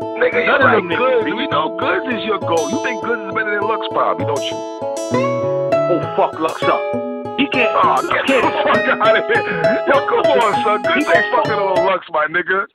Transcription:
0.00 0.24 E3 medium
0.00 0.32 E4 medium
0.00 0.91 A4 medium
0.32 0.62 E4 medium
0.61 1.15 A2 medium
0.61 1.21 E4 medium
0.92 1.80 A4 medium
1.21 2.11 E4 medium
1.51 2.05 E3 medium
1.82 2.38 A4 medium
2.11 2.41 E4 medium
2.41 2.95 A2 medium
2.41 2.57 C#4 medium
2.57 3.01 E4 medium
2.73 3.61 A4 medium
3.02 3.91 E4 medium
3.32 3.86 E3 medium
3.62 4.50 A4 medium
3.91 4.20 E4 medium
4.20 4.75 A2 medium
4.20 4.36 C#4 medium
4.36 4.81 E4 medium
4.51 5.98 A4 medium
4.81 4.96 C#4 medium
4.96 6.02 E4 soft
5.11 5.41 B2 medium
5.11 5.69 C#5 medium
5.42 5.72 C#3 medium
5.72 6.02 D3 medium
5.72 6.65 E5 medium
6.03 6.57 E3 medium
6.03 6.32 G#4 medium
6.33 6.48 F#4 medium
6.48 6.62 G#4 medium
6.62 7.24 G#4 medium
6.62 7.55 D5 medium
6.93 7.47 B3 medium
7.25 7.53 G#4 medium
7.53 7.83 G#4 medium
7.53 8.40 E5 medium
7.83 8.37 E3 medium
7.83 7.97 F#4 medium
7.97 8.11 G#4 medium
8.12 8.28 F#4 medium
8.28 8.42 G#4 medium
8.43 9.03 G#4 medium
8.43 8.74 D5 medium
8.74 9.28 B3 medium
8.74 9.02 D#5 medium
9.04 9.34 G#4 medium
9.04 9.35 E5 medium
9.35 9.61 G#4 medium
9.35 9.65 G#5 medium
9.64 10.19 E3 medium
9.64 9.95 G#4 medium
9.64 9.95 E5 medium
9.94 10.25 G#4 medium
9.94 10.02 D5 medium
10.24 10.41 F#4 medium
10.24 10.55 E5 medium
10.41 10.85 G#4 medium
10.53 11.10 B3 medium
10.53 10.85 G#5 medium
10.84 11.01 F#4 medium
10.84 11.13 E5 medium
11.01 11.14 G#4 medium
11.14 11.45 G#4 medium
11.14 11.44 D#5 medium
11.45 11.88 E3 medium
11.45 11.74 G#4 medium
11.45 11.73 D5 medium
11.75 11.88 G#4 medium
11.75 11.88 E5 medium

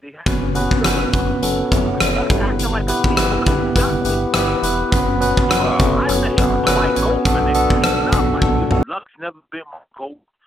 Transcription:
0.26 0.68 F#1 loud
0.26 0.51 B3 medium
0.26 0.52 C#4 medium
0.26 0.52 F#4 medium
0.26 0.52 B4 loud
0.26 kick loud
0.26 closed hi-hat medium
0.55 0.80 B3 loud
0.55 0.81 C#4 medium
0.55 0.81 F#4 medium
0.55 0.81 B4 loud
0.55 closed hi-hat medium
0.71 kick medium
0.84 1.06 F#1 medium
0.84 1.09 B3 medium
0.84 1.10 C#4 medium
0.84 1.10 F#4 medium
0.84 1.10 B4 medium
0.84 cross-stick loud
0.84 closed hi-hat medium
1.13 1.34 F#1 medium
1.13 1.39 B3 medium
1.13 1.39 C#4 medium
1.13 1.39 F#4 medium
1.13 1.39 B4 medium
1.13 kick medium
1.13 closed hi-hat medium
1.42 1.64 F#1 loud
1.42 1.68 B3 medium
1.42 1.68 C#4 medium
1.42 1.68 F#4 medium
1.42 1.68 A4 medium
1.42 closed hi-hat medium
1.72 1.93 F#1 loud
1.72 1.88 C#5 soft
1.72 1.87 E5 medium
1.72 kick medium
1.72 closed hi-hat medium
1.88 2.00 F#5 medium
2.00 2.22 F#1 medium
2.00 2.16 C#5 medium
2.00 2.17 E5 medium
2.00 cross-stick medium
2.00 closed hi-hat medium
2.17 2.45 A4 soft
2.17 2.45 C#5 medium
2.29 2.93 G1 medium
2.29 2.80 B3 medium
2.29 2.80 E4 medium
2.29 2.81 G4 medium
2.29 2.81 B4 medium
2.29 kick loud
2.29 closed hi-hat medium
2.59 closed hi-hat medium
2.88 3.13 B3 loud
2.88 3.14 E4 medium
2.88 3.14 G4 medium
2.88 3.14 B4 loud
2.88 closed hi-hat medium
3.04 kick medium
3.17 3.39 G1 loud
3.17 3.42 B3 medium
3.17 3.43 E4 medium
3.17 3.43 G4 medium
3.17 3.43 B4 medium
3.17 cross-stick loud
3.17 closed hi-hat medium
3.46 3.68 G1 medium
3.46 3.72 B3 medium
3.46 3.72 E4 medium
3.46 3.72 G4 medium
3.46 3.72 B4 medium
3.46 kick medium
3.46 closed hi-hat medium
3.75 3.97 G1 medium
3.75 4.01 B3 medium
3.75 4.01 E4 medium
3.75 4.01 G4 medium
3.75 4.01 B4 medium
3.75 kick medium
3.75 closed hi-hat medium
4.04 4.26 G1 medium
4.04 4.30 B3 medium
4.04 4.30 E4 medium
4.04 4.30 G4 medium
4.04 4.30 B4 medium
4.04 closed hi-hat medium
4.33 4.55 G1 medium
4.33 4.59 B3 loud
4.33 4.59 E4 medium
4.33 4.59 G4 medium
4.33 4.59 B4 loud
4.33 cross-stick medium
4.33 closed hi-hat medium
4.62 4.84 E1 medium
4.62 4.88 B3 medium
4.62 4.88 E4 medium
4.62 4.89 G4 medium
4.62 4.89 B4 medium
4.62 closed hi-hat medium
4.92 5.34 F#1 medium
4.92 5.17 B3 loud
4.92 5.17 C#4 medium
4.92 5.18 F#4 medium
4.92 5.18 B4 loud
4.92 kick loud
4.92 closed hi-hat medium
5.21 5.46 B3 loud
5.21 5.46 C#4 medium
5.21 5.47 F#4 medium
5.21 5.47 B4 loud
5.21 closed hi-hat medium
5.37 kick medium
5.50 5.71 F#1 medium
5.50 5.75 B3 medium
5.50 5.76 C#4 medium
5.50 5.76 F#4 medium
5.50 5.76 C#5 medium
5.50 cross-stick loud
5.50 closed hi-hat medium
5.79 6.01 F#1 medium
5.79 6.05 B3 medium
5.79 6.05 C#4 medium
5.79 6.05 F#4 medium
5.79 6.05 A4 medium
5.79 kick medium
5.79 closed hi-hat medium
6.08 6.30 F#1 medium
6.08 6.34 B3 medium
6.08 6.34 C#4 medium
6.08 6.34 F#4 medium
6.08 6.34 C#5 medium
6.08 closed hi-hat medium
6.37 6.59 F#1 loud
6.37 6.63 B3 medium
6.37 6.63 C#4 medium
6.37 6.63 F#4 medium
6.37 6.63 B4 medium
6.37 kick medium
6.37 closed hi-hat medium
6.66 6.88 F#1 medium
6.66 6.92 B3 medium
6.66 6.92 C#4 medium
6.66 6.92 F#4 loud
6.66 6.92 B4 loud
6.66 cross-stick medium
6.66 closed hi-hat medium
6.96 7.17 A1 medium
6.96 7.21 B3 medium
6.96 7.21 C#4 medium
6.96 7.22 F#4 medium
6.96 7.22 C#5 medium
6.96 closed hi-hat medium
7.25 7.67 B1 loud
7.25 7.50 B3 medium
7.25 7.51 D4 medium
7.25 7.51 F#4 medium
7.25 7.51 A4 loud
7.25 kick medium
7.25 closed hi-hat medium
7.54 7.80 B3 loud
7.54 7.80 D4 medium
7.54 7.80 F#4 medium
7.54 7.80 A4 loud
7.54 closed hi-hat medium
7.70 kick medium
7.83 8.05 B1 medium
7.83 8.09 B3 medium
7.83 8.09 D4 medium
7.83 8.09 F#4 medium
7.83 8.09 A4 medium
7.83 cross-stick loud
7.83 closed hi-hat medium
8.12 8.34 B1 medium
8.12 8.38 B3 medium
8.12 8.38 D4 medium
8.12 8.38 F#4 medium
8.12 8.38 A4 medium
8.12 kick medium
8.12 closed hi-hat medium
8.41 8.63 B1 medium
8.41 8.67 B3 medium
8.41 8.67 D4 medium
8.41 8.67 F#4 medium
8.41 8.67 A4 medium
8.41 kick medium
8.41 high tom soft
8.71 8.83 B1 loud
8.71 8.83 B3 medium
8.71 8.83 D4 medium
8.71 8.83 F#4 medium
8.71 8.83 A4 medium
8.71 mid tom medium

